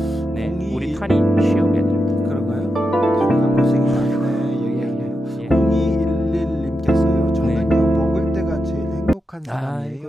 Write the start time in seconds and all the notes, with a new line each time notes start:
Already playing: D2 F3 A3 C4 E4
1.10 G2 F3 A3 B3 D4 E4
1.37 G2 F3 A3 A#3 D4 E4
1.44 B3
2.75 A4 D5
2.93 F4 B4
3.03 E4 A4
3.21 D4 G4
3.30 C3 G3 A#3 D4 E4
3.57 C3 G3 A#3 D4 E4
5.50 D2 F3 A3 C4 E4
6.88 D2 F3 A3 C4 E4
7.70 D2 F3 A3 C4 E4
9.08 D2 F3 A3 C4 D#4